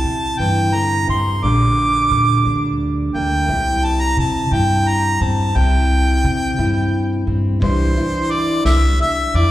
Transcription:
Already playing: C3 E4 A5
0.04 C3
0.39 G2 E3 G5
0.73 D3 A#5
1.07 G2 C3 C6
1.42 A#1 A#2 D3 G3 A#3 D4 D6
2.11 A#2
2.45 D2 D4
3.14 D2 A#3 G5
3.48 C2 C3 E4
3.85 A5
4.01 A#5
4.17 C3 A5
4.51 G2 E4 G5
4.89 A#5
5.21 G2 C4 A5
5.55 C2 C3 E4 G5
6.24 C3
6.58 G2 E4
7.27 G2 C4
7.60 C2 C3 E3 G3 D4 E4 C5, kick, closed hi-hat
7.96 E4, closed hi-hat
8.31 D5, closed hi-hat
8.64 C2 E3 E5, snare, closed hi-hat
9.00 D4 E5, closed hi-hat
9.34 F2 E4 D5, closed hi-hat

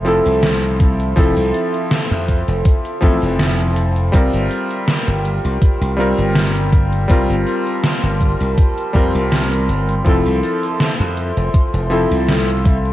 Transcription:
Already playing: F1 F3 C4 E4 A4 E5 C6
0.05 F3 C4 E4 A4, closed hi-hat
0.26 C2, closed hi-hat
0.43 snare, closed hi-hat
0.63 closed hi-hat
0.80 kick, closed hi-hat
1.00 closed hi-hat
1.16 F1 F3 C4 E4 A4, kick, closed hi-hat
1.37 C2, closed hi-hat
1.54 closed hi-hat
1.74 closed hi-hat
1.91 snare, closed hi-hat
2.11 F2, closed hi-hat
2.28 kick, closed hi-hat
2.48 F1, closed hi-hat
2.65 kick, closed hi-hat
2.85 closed hi-hat
3.01 A1 F3 C4 E4 A4, kick, closed hi-hat
3.22 F1, closed hi-hat
3.39 snare, closed hi-hat
3.59 closed hi-hat
3.76 closed hi-hat
3.96 closed hi-hat
4.12 C2 G3 C4 F4 A#4 G5 C6, kick, closed hi-hat
4.33 G1, closed hi-hat
4.51 closed hi-hat
4.71 closed hi-hat
4.88 snare, closed hi-hat
5.08 G1, closed hi-hat
5.25 closed hi-hat
5.44 C2, closed hi-hat
5.62 kick, closed hi-hat
5.81 C2, closed hi-hat
5.97 G3 C4 F4 A#4, closed hi-hat
6.18 G1, closed hi-hat
6.36 snare, closed hi-hat
6.56 closed hi-hat
6.73 kick, closed hi-hat
6.93 closed hi-hat
7.08 C2 G3 C4 F4 A#4 A5, kick, closed hi-hat
7.30 G1, closed hi-hat
7.47 closed hi-hat
7.67 closed hi-hat
7.84 snare, closed hi-hat
8.03 G1, closed hi-hat
8.21 kick, closed hi-hat
8.40 C2, closed hi-hat
8.58 kick, closed hi-hat
8.78 closed hi-hat
8.93 F2 G3 C4 F4 A#4, kick, closed hi-hat
9.15 C2, closed hi-hat
9.32 snare, closed hi-hat
9.52 closed hi-hat
9.69 G1, closed hi-hat
9.89 closed hi-hat
10.05 F1 F3 C4 E4 A4 E5, kick, closed hi-hat
10.26 C2, closed hi-hat
10.43 closed hi-hat
10.63 closed hi-hat
10.80 snare, closed hi-hat
11.00 F2, closed hi-hat
11.17 closed hi-hat
11.37 F1, closed hi-hat
11.54 kick, closed hi-hat
11.74 F1, closed hi-hat
11.90 F3 C4 E4 A4, closed hi-hat
12.11 C2, closed hi-hat
12.28 snare, closed hi-hat
12.48 closed hi-hat
12.65 kick, closed hi-hat
12.85 closed hi-hat

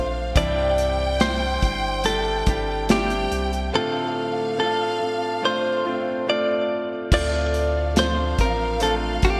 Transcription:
Already playing: A#1 A3 C4 D4 F4 A4 C5 F5
0.35 C2 G2 C3 E3 G3 C4 D4 E4 C5 D5 G5, kick, closed hi-hat
0.78 closed hi-hat
1.20 G3 C4 D4 E4 C5, snare, closed hi-hat
1.62 G1 G3 D4 E4 C5, kick, closed hi-hat
2.04 G3 C4 D4 E4 A4 C5, closed hi-hat
2.46 G1 G3 C4 D4 E4 G4 C5, kick, closed hi-hat
2.89 G3 C4 D4 E4 G4 C5 G5, snare, closed hi-hat
3.10 closed hi-hat
3.32 C2, closed hi-hat
3.53 closed hi-hat
3.73 A2 D3 A3 C4 D4 F4 A4 F5
4.57 A3 C4 D4 F4 A4
5.00 C4 F4 A4
5.42 A3 C4 D4 F4 A4 C5
5.84 A3 C4 D4 F4 A4
6.26 A3 C4 D4 F4 A4 D5
7.11 D2 A2 D3 A3 C4 D4 F4 A4 D5 F5, kick, crash
7.54 closed hi-hat
7.96 F3 A3 C4 D4 F4 A4 C5, snare, closed hi-hat
8.38 A1 C4 F4 A#4, kick, closed hi-hat
8.80 A3 C4 D4 F4 A4, closed hi-hat
9.22 A1 A3 C4 D4 F4 G4 A4, kick, closed hi-hat

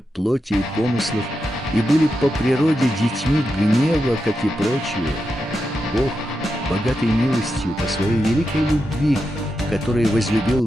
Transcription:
0.52 G2 D3 G3 A#3 D4, kick, open hi-hat
0.98 A#3, snare, open hi-hat
1.23 D3
1.43 G2 D3 G3 A#3 D4, kick, open hi-hat
1.67 D3, kick
1.89 A#3, snare, open hi-hat
2.12 D3, kick
2.35 G2 D3 G3 A#3 D4, kick, open hi-hat
2.81 A#3, snare, open hi-hat
3.04 D3
3.24 G2 D3 G3 A#3 D4, kick, open hi-hat
3.49 D3, kick
3.72 A#3, snare, open hi-hat
3.93 A#2 D3 F3 A#3 D4, kick
4.17 A#2, open hi-hat
4.62 A#3, snare, open hi-hat
4.84 A#2 D3 F3 A#3 D4
5.06 F3, kick, open hi-hat
5.28 D3, kick
5.52 A#3, snare, open hi-hat
5.75 A#2 D3 F3 A#3 D4, kick
5.97 A#2, kick, open hi-hat
6.42 A#3, snare, open hi-hat
6.65 A#2 D3 F3 A#3 D4, kick
6.88 F3, kick, open hi-hat
7.10 D3, kick
7.33 A#3, snare, open hi-hat
7.55 G2, kick
7.77 G1 G2 D3 G3 A#3 D4 A#4, kick, crash
8.01 G1 G2 D3, closed hi-hat
8.22 G1 G2 D3 G3 A#3 D4 A#4, snare, closed hi-hat
8.46 G1 G2 D3 G3, closed hi-hat
8.69 G1 G2 D3, kick, closed hi-hat
8.90 G1 G2 D3 G3 A#3 D4 A#4, kick, closed hi-hat
9.12 G1 G2 D3 G3 A#3 D4 A#4, closed hi-hat
9.16 snare
9.35 G2 D3 G3 A#3 D4 A#4, closed hi-hat
9.58 G1 G2 D3 G3 A#3 D4 A#4, kick, closed hi-hat
9.81 G1 G2 D3, closed hi-hat
10.03 G1 G2 D3 G3 A#3 D4 A#4, snare, closed hi-hat
10.26 G1 G2 D3 G3, closed hi-hat
10.49 G1 G2 D3, kick, closed hi-hat

